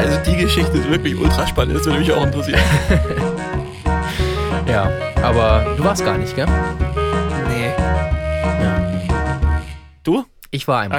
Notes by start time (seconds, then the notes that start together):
Already playing: D#2 D#4 F#4 A#4 C#5
0.10 C#5, short guiro
0.27 D#2 D#5, bombo low, long guiro
0.43 G#4
0.59 D#4 F#4 G#4 A#4, bombo rim, high conga, short guiro
0.76 D#4 F#4 C#5, short guiro
0.92 F#2, low conga, long guiro
1.09 high conga
1.25 D#2 D#4 F#4 A#4, bombo low, bombo rim, high conga, short guiro
1.41 short guiro
1.57 D#2 F#4, bombo low, low conga, long guiro
1.74 G#4
1.90 D#4 F#4 A#4, bombo rim, high conga, short guiro
2.06 D#4 F#4 A#4, short guiro
2.23 F#2 C#5, low conga, long guiro
2.39 D#5
2.55 D#2 D#4 F#4 A#4 C#5, bombo low, bombo rim, high conga, short guiro
2.72 short guiro
2.88 D#2 D#5, bombo low, long guiro
3.04 G#4
3.20 D#4 F#4 A#4, bombo rim, high conga, short guiro
3.36 D#4 F#4 C#5, short guiro
3.53 F#2, bombo rim, low conga, long guiro
3.85 D#2 D#4 F#4 A#4, bombo low, bombo rim, high conga, low conga, short guiro
4.02 short guiro
4.18 D#2 F#3 F#4, bombo low, low conga, long guiro
4.35 G#3 G#4
4.50 A#3 D#4 F#4 A#4 C#5, bombo rim, high conga, short guiro
4.66 A#3 D#4 F#4 A#4, short guiro
4.84 F#2 F#4 C#5, low conga, long guiro
5.00 D#4 D#5
5.16 D#2 D#4 F#4 G#4 C#5, bombo low, bombo rim, high conga, low conga, short guiro
5.33 short guiro
5.49 D#2 D#4 D#5, bombo low, low conga, long guiro
5.64 G#3 G#4
5.81 A#3 D#4 F#4 A#4, bombo rim, high conga, short guiro
5.98 F#3 D#4 F#4 C#5, short guiro
6.14 F#2, low conga, long guiro
6.47 D#2 D#4 F#4 A#4, bombo low, bombo rim, high conga, low conga, short guiro
6.63 short guiro
6.80 D#2 F#3 F#4, bombo low, low conga, long guiro
6.96 D#4 G#4
7.12 D#4 F#4 A#4, bombo rim, high conga, short guiro
7.29 A#3 D#4 F#4 G#4 A#4, short guiro
7.45 F#2 A#3 A#4, bombo rim, low conga, long guiro
7.62 F#4 C#5
7.78 D#2 D#4 F#4 A#4, bombo low, bombo rim, high conga, low conga, short guiro
7.94 D#4 D#5, short guiro
8.11 D#2 D#4 D#5, bombo low, long guiro
8.43 D#4 F#4 A#4, bombo rim, high conga, short guiro
8.60 D#4 F#4 A#4, high conga, short guiro
8.76 F#2, high conga, long guiro
8.93 high conga
9.09 D#2 D#4 F#4 A#4, bombo low, bombo rim, low conga, short guiro
9.26 low conga, short guiro
9.42 D#2 D#4 F#4 A#4, bombo low, low conga, long guiro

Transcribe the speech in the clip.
Also die Geschichte ist wirklich ultra spannend. Das würde mich auch interessieren. ja, aber du warst gar nicht, gell? nee. Ja. Du? Ich war einmal.